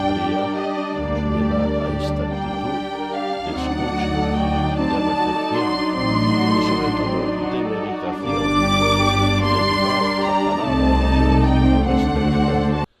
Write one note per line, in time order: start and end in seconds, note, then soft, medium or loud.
0.00 3.50 G3 soft
0.00 0.14 D4 soft
0.00 3.50 D4 soft
0.00 3.50 D5 soft
0.00 0.55 G5 medium
0.16 0.35 G4 soft
0.38 0.57 A#4 soft
0.56 0.77 G4 soft
0.56 0.97 D#5 medium
0.77 0.97 D4 soft
0.97 2.09 D2 soft
0.97 1.18 A#3 soft
0.97 2.32 D5 soft
1.19 1.41 D4 soft
1.42 1.64 G4 soft
1.63 1.86 A#4 soft
1.88 2.10 G4 soft
2.11 2.33 D4 soft
2.32 2.54 A#3 soft
2.32 3.13 G5 medium
2.54 2.74 D4 soft
2.75 2.95 G4 soft
2.95 3.14 A#4 soft
3.15 3.35 G4 soft
3.15 3.54 F5 medium
3.33 3.53 D4 soft
3.54 4.57 D2 soft
3.54 8.21 F#3 soft
3.54 3.73 C4 soft
3.54 8.21 D#4 soft
3.54 8.20 D5 soft
3.54 4.37 F#5 medium
3.71 3.93 D4 soft
3.91 4.14 F#4 soft
4.14 4.35 A4 soft
4.37 4.57 F#4 soft
4.37 4.77 G5 medium
4.57 4.77 D4 soft
4.78 4.98 C4 soft
4.78 5.55 A5 medium
4.97 5.17 D4 soft
5.18 5.37 F#4 soft
5.36 5.56 A4 soft
5.56 5.76 F#4 soft
5.56 5.93 C6 medium
5.75 5.95 D4 soft
5.94 6.90 A1 medium
5.94 6.89 A2 medium
5.94 6.13 C4 soft
5.94 7.43 C6 medium
6.13 6.32 D4 soft
6.32 6.51 F#4 soft
6.50 6.70 A4 soft
6.70 6.89 F#4 soft
6.87 7.07 D4 soft
7.06 7.27 C4 soft
7.25 7.46 D4 soft
7.44 7.65 F#4 soft
7.66 7.85 A4 soft
7.85 8.04 F#4 soft
8.06 8.25 D4 soft
8.24 9.22 G1 medium
8.24 9.22 G2 medium
8.24 10.60 G3 medium
8.24 8.42 A#3 soft
8.24 10.60 D4 medium
8.24 11.81 D5 medium
8.24 9.38 D6 medium
8.44 8.63 D4 soft
8.63 8.83 G4 soft
8.81 9.01 A#4 soft
9.00 9.21 G4 medium
9.22 9.42 D4 soft
9.40 9.62 A#3 medium
9.40 10.24 C6 medium
9.61 9.82 D4 soft
9.80 10.02 G4 soft
10.00 10.22 A#4 soft
10.19 10.41 G4 medium
10.23 10.63 A#5 medium
10.39 10.61 D4 soft
10.62 11.65 C2 medium
10.62 11.64 C3 medium
10.62 10.81 A3 medium
10.62 12.84 A3 medium
10.62 11.85 D#4 medium
10.62 11.44 A5 medium
10.82 11.03 C4 soft
11.02 11.23 D#4 soft
11.22 11.43 A4 soft
11.42 11.64 D#4 soft
11.42 11.86 G5 medium
11.64 11.82 C4 soft
11.82 12.84 D2 medium
11.82 12.84 D3 medium
11.82 12.04 C4 soft
11.82 12.84 D4 medium
11.82 12.84 C5 soft
11.82 12.70 F#5 medium
12.05 12.27 D4 soft
12.26 12.49 F#4 soft
12.49 12.72 A4 soft
12.72 12.84 F#4 soft
12.72 12.84 A5 medium